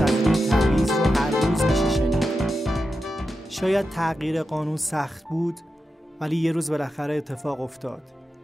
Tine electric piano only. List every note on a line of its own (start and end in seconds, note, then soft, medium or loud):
0.00 1.64 A3 medium
0.00 1.65 E4 medium
0.00 1.65 G4 medium
0.00 1.69 C5 medium
1.68 3.79 B3 medium
1.68 3.79 E4 medium
1.68 3.79 G4 medium
1.68 3.80 D5 medium
3.82 5.93 A3 medium
3.82 5.93 E4 medium
3.82 5.93 G4 medium
3.82 5.94 C5 medium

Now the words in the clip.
از روی تبعیض رو هر روز میشه شنید. شاید تغییر قانون سخت بود ولی یه روز بالاخره اتفاق افتاد.